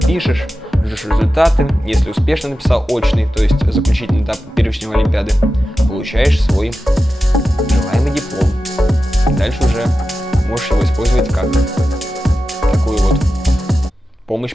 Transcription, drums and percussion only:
0.01 open hi-hat
0.25 kick
0.49 open hi-hat
0.73 kick
0.97 open hi-hat
1.21 kick
1.45 open hi-hat
1.69 kick
1.93 open hi-hat
2.17 kick
2.41 open hi-hat
2.65 kick
2.89 open hi-hat
3.13 kick
3.37 open hi-hat
3.61 kick
3.85 open hi-hat
4.09 kick
4.33 open hi-hat
4.57 kick
4.81 open hi-hat
5.05 kick
5.29 open hi-hat
5.77 open hi-hat
6.25 open hi-hat
6.49 kick, maracas
6.72 open hi-hat, maracas
6.86 maracas
6.96 kick, maracas
7.10 maracas
7.21 open hi-hat, maracas
7.34 maracas
7.45 kick, maracas
7.58 maracas
7.69 open hi-hat, maracas
7.82 maracas
7.93 kick, maracas
8.06 maracas
8.17 open hi-hat, maracas
8.30 maracas
8.41 kick, maracas
8.65 open hi-hat, maracas
8.79 maracas
8.89 kick, maracas
9.03 maracas
9.13 open hi-hat, maracas
9.27 maracas
9.37 kick, maracas
9.51 maracas
9.61 open hi-hat, maracas
9.74 maracas
9.85 kick, maracas
9.99 maracas
10.09 open hi-hat, maracas
10.22 maracas
10.33 kick, maracas
10.57 open hi-hat, maracas
10.71 maracas
10.81 kick, maracas
10.94 maracas
11.05 open hi-hat, maracas
11.18 maracas
11.29 kick, maracas
11.43 maracas
11.53 open hi-hat, maracas
11.67 maracas
11.77 kick, maracas
11.90 maracas
12.01 open hi-hat, maracas
12.15 maracas
12.25 kick, maracas
12.49 open hi-hat, maracas
12.62 maracas
12.73 kick, maracas
12.87 maracas
12.97 open hi-hat, maracas
13.10 maracas
13.21 kick, maracas
13.35 maracas
13.45 open hi-hat, maracas
13.59 maracas
13.69 kick, maracas
13.82 maracas

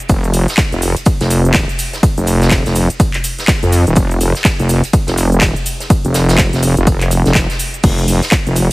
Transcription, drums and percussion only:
0.00 cabasa
0.09 kick, closed hi-hat, ride, cabasa, shaker
0.24 closed hi-hat, cabasa
0.33 open hi-hat, cabasa, shaker
0.48 snare, closed hi-hat, cabasa
0.57 kick, snare, clap, closed hi-hat, ride, cabasa, shaker
0.72 closed hi-hat, cabasa
0.82 open hi-hat, cabasa, shaker
0.97 closed hi-hat, cabasa
1.06 kick, closed hi-hat, ride, cabasa, shaker
1.21 snare, closed hi-hat
1.30 open hi-hat, cabasa, shaker
1.45 closed hi-hat, cabasa
1.54 kick, snare, clap, closed hi-hat, ride, cabasa, shaker
1.69 closed hi-hat, cabasa
1.79 open hi-hat, cabasa, shaker
1.93 snare, closed hi-hat, cabasa
2.03 kick, closed hi-hat, ride, cabasa, shaker
2.18 closed hi-hat, cabasa
2.27 open hi-hat, cabasa, shaker
2.42 snare, closed hi-hat, cabasa
2.51 kick, snare, clap, closed hi-hat, ride, cabasa, shaker
2.66 snare, closed hi-hat, cabasa
2.75 open hi-hat, cabasa, shaker
2.90 closed hi-hat, cabasa
3.00 kick, closed hi-hat, ride, cabasa, shaker
3.14 clap, closed hi-hat
3.24 open hi-hat, cabasa, shaker
3.39 snare, closed hi-hat, cabasa
3.48 kick, snare, clap, closed hi-hat, ride, cabasa, shaker
3.63 closed hi-hat, cabasa
3.72 open hi-hat, cabasa, shaker
3.87 closed hi-hat, cabasa
3.96 kick, closed hi-hat, ride, cabasa, shaker
4.11 closed hi-hat, cabasa
4.21 open hi-hat, cabasa, shaker
4.35 snare, closed hi-hat, cabasa
4.44 kick, snare, clap, closed hi-hat, ride, cabasa, shaker
4.59 closed hi-hat, cabasa
4.69 open hi-hat, cabasa, shaker
4.84 closed hi-hat, cabasa
4.93 kick, closed hi-hat, ride, cabasa, shaker
5.07 snare, closed hi-hat
5.18 open hi-hat, cabasa, shaker
5.32 closed hi-hat, cabasa
5.41 kick, snare, clap, closed hi-hat, ride, cabasa, shaker
5.56 closed hi-hat, cabasa
5.66 open hi-hat, cabasa, shaker
5.80 snare, closed hi-hat, cabasa
5.90 kick, closed hi-hat, ride, cabasa, shaker
6.05 closed hi-hat, cabasa
6.14 snare, open hi-hat, cabasa, shaker
6.29 snare, closed hi-hat, cabasa, shaker
6.38 kick, snare, clap, closed hi-hat, ride, cabasa, shaker
6.53 snare, closed hi-hat, cabasa
6.63 open hi-hat, cabasa, shaker
6.77 closed hi-hat, cabasa
6.87 kick, closed hi-hat, ride, cabasa, shaker
7.01 clap, closed hi-hat, cabasa
7.11 open hi-hat, cabasa, shaker
7.26 snare, closed hi-hat, cabasa
7.35 kick, snare, clap, closed hi-hat, ride, cabasa, shaker
7.50 snare, closed hi-hat, cabasa
7.59 open hi-hat, cabasa, shaker
7.74 closed hi-hat, cabasa
7.83 kick, closed hi-hat, crash, ride, cabasa, shaker
7.98 closed hi-hat, cabasa
8.08 open hi-hat, cabasa, shaker
8.22 snare, closed hi-hat, cabasa
8.31 kick, snare, clap, closed hi-hat, ride, cabasa, shaker
8.47 closed hi-hat, cabasa
8.55 open hi-hat, cabasa, shaker

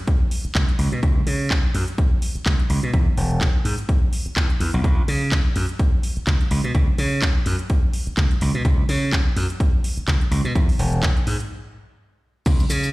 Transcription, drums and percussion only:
0.07 kick, closed hi-hat
0.31 open hi-hat
0.45 closed hi-hat
0.55 kick, clap, closed hi-hat
0.69 closed hi-hat
0.79 open hi-hat
0.93 closed hi-hat
1.03 kick, closed hi-hat
1.27 open hi-hat
1.51 kick, clap
1.75 open hi-hat
1.88 closed hi-hat
1.98 kick, closed hi-hat
2.22 open hi-hat
2.36 closed hi-hat
2.46 kick, clap, closed hi-hat
2.60 closed hi-hat
2.70 open hi-hat
2.83 closed hi-hat
2.94 kick, closed hi-hat
3.17 open hi-hat
3.41 kick, clap, closed hi-hat
3.65 open hi-hat
3.79 closed hi-hat
3.89 kick, closed hi-hat
4.13 open hi-hat
4.26 closed hi-hat
4.36 kick, clap, closed hi-hat
4.50 closed hi-hat
4.61 open hi-hat
4.84 kick, closed hi-hat
5.08 open hi-hat
5.32 kick, clap, closed hi-hat
5.56 open hi-hat
5.69 closed hi-hat
5.79 kick, closed hi-hat
6.03 open hi-hat
6.17 closed hi-hat
6.27 kick, clap, closed hi-hat
6.41 closed hi-hat
6.51 open hi-hat
6.75 kick, closed hi-hat
6.98 open hi-hat
7.22 kick, clap, closed hi-hat
7.46 open hi-hat
7.59 closed hi-hat
7.70 kick, closed hi-hat
7.93 open hi-hat
8.07 closed hi-hat
8.17 kick, clap, closed hi-hat
8.31 closed hi-hat
8.41 open hi-hat
8.65 kick, closed hi-hat
8.89 open hi-hat
9.13 kick, clap, closed hi-hat
9.37 open hi-hat
9.50 closed hi-hat
9.60 kick, closed hi-hat
9.84 open hi-hat
9.98 closed hi-hat
10.08 kick, clap, closed hi-hat
10.21 closed hi-hat
10.32 open hi-hat
10.45 closed hi-hat
10.55 kick, closed hi-hat
10.69 open hi-hat
10.79 open hi-hat
10.93 closed hi-hat
11.03 kick, clap, closed hi-hat
11.17 closed hi-hat
11.27 open hi-hat
11.40 closed hi-hat
12.46 kick, closed hi-hat, crash, shaker
12.60 shaker
12.70 open hi-hat, shaker
12.83 shaker

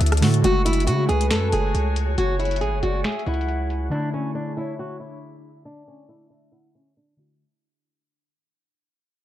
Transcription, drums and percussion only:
0.01 closed hi-hat
0.06 closed hi-hat
0.12 cross-stick, closed hi-hat
0.17 closed hi-hat
0.22 snare, closed hi-hat, open hi-hat
0.34 closed hi-hat
0.44 closed hi-hat
0.66 closed hi-hat
0.73 closed hi-hat
0.80 closed hi-hat
0.87 closed hi-hat
1.09 closed hi-hat
1.21 closed hi-hat
1.31 finger snap, snare, closed hi-hat
1.52 closed hi-hat
1.75 closed hi-hat
1.96 closed hi-hat
2.18 closed hi-hat
2.40 closed hi-hat
2.45 closed hi-hat
2.51 closed hi-hat
2.56 closed hi-hat
2.61 closed hi-hat
2.83 closed hi-hat
3.04 finger snap, snare, closed hi-hat
3.12 closed hi-hat
3.19 closed hi-hat
3.27 closed hi-hat
3.34 closed hi-hat
3.41 closed hi-hat
3.48 closed hi-hat
3.70 closed hi-hat

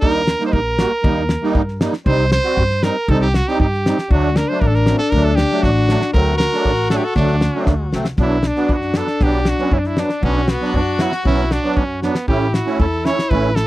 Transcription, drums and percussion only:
0.02 kick
0.27 snare
0.40 snare
0.53 kick
0.79 snare
1.04 kick
1.29 snare
1.55 kick
1.68 snare
1.81 snare
1.93 snare
2.06 kick
2.32 snare
2.57 kick
2.70 snare
2.83 snare
3.08 kick
3.34 snare
3.48 snare
3.60 kick
3.73 snare
3.86 snare
3.98 snare
4.11 kick
4.36 snare
4.61 kick
4.74 snare
4.86 snare
5.12 kick
5.38 snare
5.51 snare
5.63 kick, snare
5.89 snare
6.01 snare
6.14 kick
6.40 snare
6.54 snare
6.65 kick
6.90 snare
7.16 kick, snare
7.41 snare
7.66 kick, snare
7.93 snare
8.05 snare
8.17 kick, snare
8.43 snare
8.56 snare
8.69 kick
8.81 snare
8.94 snare
9.07 snare
9.20 kick, snare
9.45 snare
9.58 snare
9.72 kick
9.84 snare
9.97 snare
10.09 snare
10.23 kick
10.48 snare
10.74 kick
10.99 snare
11.12 snare
11.25 kick
11.51 snare
11.77 kick
12.02 snare
12.15 snare
12.28 kick
12.54 snare
12.67 snare
12.80 kick
13.05 snare
13.19 snare
13.31 kick
13.56 snare

